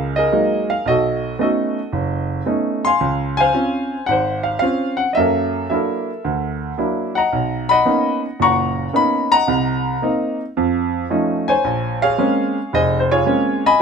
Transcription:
0.00 0.25 C#2 medium
0.00 0.17 G#4 medium
0.00 0.16 A#4 soft
0.00 0.12 D#5 medium
0.00 0.12 F5 medium
0.16 0.83 G#4 medium
0.16 0.83 A#4 medium
0.16 0.71 D#5 medium
0.32 0.70 F#3 soft
0.32 0.71 G#3 soft
0.32 0.71 A#3 soft
0.32 0.71 D#4 soft
0.70 0.86 F5 medium
0.86 1.33 B1 medium
0.86 1.41 F#4 medium
0.86 1.41 A4 soft
0.86 1.37 D#5 medium
1.39 1.78 A3 soft
1.39 1.78 B3 soft
1.39 1.78 C#4 soft
1.39 1.78 D#4 soft
1.39 2.45 F#4 soft
1.39 2.45 A4 soft
1.39 2.27 D#5 medium
1.93 2.40 F#1 medium
2.46 2.85 A3 soft
2.46 2.86 B3 soft
2.46 2.86 C#4 soft
2.46 2.86 D#4 medium
2.85 3.39 F5 medium
2.85 3.36 G#5 medium
2.85 3.40 C6 medium
3.01 3.48 C#2 medium
3.37 4.10 C5 medium
3.37 4.42 F5 medium
3.37 4.10 G#5 loud
3.53 3.93 C4 soft
3.53 3.93 C#4 soft
3.53 3.93 F4 medium
4.06 4.56 G#1 medium
4.06 4.46 F#5 medium
4.11 5.14 C5 medium
4.43 4.58 F5 medium
4.59 5.01 C4 soft
4.59 5.01 C#4 soft
4.59 5.01 F4 medium
4.59 4.99 F5 medium
4.97 5.10 F#5 medium
5.13 5.64 F#2 medium
5.13 5.64 A#3 medium
5.13 5.17 D#5 medium
5.13 5.66 E5 medium
5.19 5.72 A4 medium
5.19 5.72 A#4 medium
5.70 6.09 F#3 soft
5.70 6.09 A#3 soft
5.70 6.10 D4 soft
5.70 6.10 E4 medium
5.70 6.76 A#4 soft
5.70 6.57 E5 medium
5.74 6.76 A4 soft
6.25 6.71 D2 medium
6.78 7.17 F#3 soft
6.78 7.17 A#3 soft
6.78 7.17 D4 soft
6.78 7.17 E4 medium
7.15 7.70 D#5 soft
7.15 7.70 F#5 medium
7.15 8.20 A#5 medium
7.33 7.79 B1 medium
7.69 8.74 D#5 medium
7.69 8.41 F#5 medium
7.69 8.19 B5 loud
7.85 8.25 A#3 soft
7.85 8.25 B3 soft
7.85 8.25 C#4 soft
7.85 8.25 D#4 medium
8.40 8.87 F#1 medium
8.40 8.87 A#2 medium
8.40 9.32 F#5 medium
8.40 9.30 A#5 medium
8.40 8.91 C#6 medium
8.93 9.33 A#3 soft
8.93 9.33 B3 soft
8.93 9.33 C#4 soft
8.93 9.33 D#4 medium
8.93 9.33 B5 medium
9.32 10.36 D#5 medium
9.32 10.36 F#5 medium
9.32 10.35 A#5 medium
9.47 9.95 C2 medium
9.47 9.95 C3 medium
10.02 10.41 A#3 medium
10.02 10.41 C4 soft
10.02 10.41 D#4 medium
10.57 11.04 F2 medium
11.10 11.49 F3 medium
11.10 11.49 A3 soft
11.10 11.49 C#4 soft
11.10 11.49 D#4 medium
11.48 12.52 C5 medium
11.48 12.02 C#5 medium
11.48 12.03 G#5 medium
11.64 12.11 A#1 medium
12.02 12.73 G#4 medium
12.02 13.06 C#5 medium
12.02 12.74 F5 medium
12.18 12.57 G#3 medium
12.18 12.57 A#3 medium
12.18 12.57 C4 soft
12.18 12.57 C#4 medium
12.73 13.20 F1 medium
12.73 13.11 G#4 medium
12.73 12.98 C5 medium
12.73 12.99 D#5 medium
13.00 13.09 C5 medium
13.12 13.77 F4 medium
13.12 13.77 G#4 medium
13.12 13.66 C#5 medium
13.26 13.65 G#3 soft
13.26 13.65 A#3 medium
13.26 13.65 C4 soft
13.26 13.65 C#4 medium
13.66 13.81 D#5 medium
13.66 13.81 G#5 medium
13.66 13.81 B5 loud

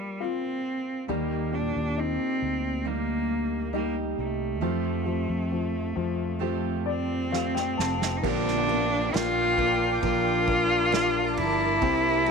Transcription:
0.00 0.23 G3 medium
0.00 1.11 A#3 soft
0.00 0.19 F4 soft
0.00 downlifter medium
0.20 1.09 C4 medium
0.20 1.06 F4 soft
1.08 1.71 D#2 medium
1.08 1.53 D#3 medium
1.08 1.53 G3 medium
1.08 4.58 G3 medium
1.08 1.53 A#3 medium
1.08 1.56 A#3 medium
1.08 1.53 D#4 medium
1.08 1.51 G4 medium
1.52 3.26 A#2 soft
1.52 2.84 A#3 soft
1.52 2.01 D4 medium
1.52 2.87 G4 soft
1.76 2.17 D#2 medium
1.98 2.88 C4 medium
1.98 3.70 D#4 soft
2.42 4.14 D2 medium
2.85 3.72 G3 soft
2.85 3.74 A#3 soft
2.85 3.74 A#3 medium
2.85 3.73 D#4 soft
2.85 3.75 G4 soft
3.73 4.61 G3 medium
3.73 3.95 A#3 medium
3.73 4.60 D#4 soft
3.73 4.62 D#4 medium
3.73 4.62 G4 medium
4.18 4.62 C2 medium
4.18 6.84 A3 medium
4.61 5.25 F2 medium
4.61 5.06 F3 medium
4.61 5.05 F3 medium
4.61 5.06 A3 medium
4.61 5.06 C4 medium
4.61 5.05 F4 medium
4.61 5.04 G4 medium
5.05 5.50 F3 soft
5.05 6.39 C4 soft
5.05 6.40 F4 soft
5.05 6.41 G4 soft
5.29 5.92 F2 medium
5.52 5.94 F3 soft
5.96 7.74 F2 medium
5.96 6.40 F3 soft
6.39 7.31 F3 soft
6.39 7.30 A3 medium
6.39 7.31 C4 medium
6.39 7.32 F4 medium
6.39 7.33 G4 medium
6.86 8.19 C4 medium
6.86 7.29 D5 medium
7.31 8.21 F3 soft
7.31 8.23 A3 medium
7.31 8.23 C4 medium
7.31 8.24 F4 medium
7.31 8.24 G4 medium
7.31 7.54 F5 medium
7.31 snare soft
7.55 7.76 G5 medium
7.55 snare soft
7.77 8.21 F1 medium
7.77 8.20 A5 medium
7.77 snare medium
8.02 snare medium
8.17 8.27 D#4 medium
8.23 9.09 A#1 loud
8.23 8.68 A#2 medium
8.23 8.69 D3 medium
8.23 8.69 F3 medium
8.23 8.68 A#3 medium
8.23 8.67 D4 medium
8.23 9.16 D4 loud
8.23 9.09 F4 medium
8.23 8.66 G4 medium
8.23 12.30 A#4 medium
8.23 10.01 G5 medium
8.23 11.78 D6 medium
8.23 kick loud
8.23 crash medium
8.23 downlifter medium
8.48 snare soft
8.67 10.00 F3 soft
8.67 10.02 A#3 soft
8.67 9.12 A#3 soft
8.67 10.02 D4 soft
8.67 10.03 G4 soft
8.67 ride medium
9.13 9.99 A#1 medium
9.13 9.56 A#3 medium
9.13 11.78 D4 medium
9.13 10.03 F4 loud
9.13 snare loud
9.13 ride medium
9.58 10.01 A#3 medium
9.58 kick medium
9.58 ride medium
10.01 11.39 A#1 medium
10.01 10.90 F3 medium
10.01 10.92 A#3 medium
10.01 10.47 A#3 medium
10.01 10.91 D4 medium
10.01 11.39 F4 loud
10.01 10.93 G4 medium
10.01 11.79 A5 medium
10.01 kick medium
10.01 ride medium
10.47 10.91 A#3 medium
10.47 kick medium
10.47 ride medium
10.91 11.81 F3 medium
10.91 11.81 A#3 medium
10.91 11.79 A#3 medium
10.91 11.82 D4 medium
10.91 11.82 G4 medium
10.91 snare loud
10.91 ride medium
11.37 11.79 G1 medium
11.37 12.30 E4 loud
11.37 ride medium
11.81 12.30 C2 loud
11.81 12.26 C3 medium
11.81 12.26 G3 medium
11.81 12.26 A#3 medium
11.81 12.30 C4 medium
11.81 12.26 E4 medium
11.81 12.30 E4 medium
11.81 12.24 G4 medium
11.81 12.30 E5 medium
11.81 12.30 C6 medium
11.81 kick loud
11.81 ride medium
12.25 12.30 E4 soft
12.25 12.30 G4 soft
12.25 ride medium

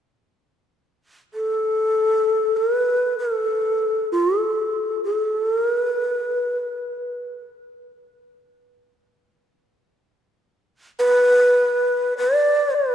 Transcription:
1.34 2.58 A4 medium
2.56 3.18 B4 medium
3.19 4.10 A4 medium
4.12 4.41 F4 medium
4.41 5.01 A4 medium
5.04 5.47 A4 medium
5.47 5.74 A#4 medium
5.74 7.41 B4 medium
10.99 12.14 B4 medium
12.18 12.76 D5 medium
12.74 12.94 B4 medium

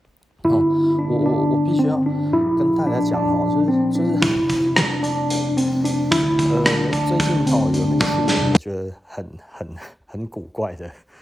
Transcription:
0.45 2.30 G1 medium
0.45 0.89 E4 medium
0.99 1.21 D4 medium
1.26 1.70 D4 medium
1.79 2.01 C4 medium
2.06 2.28 D4 medium
2.33 4.19 A#1 medium
2.33 2.78 E4 medium
2.87 3.09 D4 medium
3.14 3.59 D4 medium
3.68 3.90 C4 medium
3.95 4.18 D4 medium
4.22 6.08 F1 medium
4.22 4.67 E4 medium
4.22 kick medium
4.22 closed hi-hat medium
4.50 kick soft
4.50 closed hi-hat soft
4.76 4.99 D4 medium
4.76 cross-stick medium
4.76 closed hi-hat medium
5.03 5.48 D4 medium
5.03 closed hi-hat soft
5.30 closed hi-hat medium
5.57 5.80 C4 medium
5.57 closed hi-hat medium
5.85 6.07 D4 medium
5.85 closed hi-hat soft
6.11 7.97 D2 medium
6.11 6.56 E4 medium
6.11 kick medium
6.11 closed hi-hat medium
6.39 kick medium
6.39 closed hi-hat soft
6.66 6.88 D4 medium
6.66 cross-stick medium
6.66 closed hi-hat medium
6.93 7.37 D4 medium
6.93 kick soft
6.93 closed hi-hat soft
7.20 kick medium
7.20 closed hi-hat medium
7.46 7.69 C4 medium
7.46 closed hi-hat soft
7.74 7.96 D4 medium
7.74 closed hi-hat soft
8.00 8.33 G1 medium
8.00 8.45 D4 medium
8.00 kick loud
8.00 closed hi-hat medium
8.28 snare soft
8.28 closed hi-hat soft
8.41 8.57 C2 medium

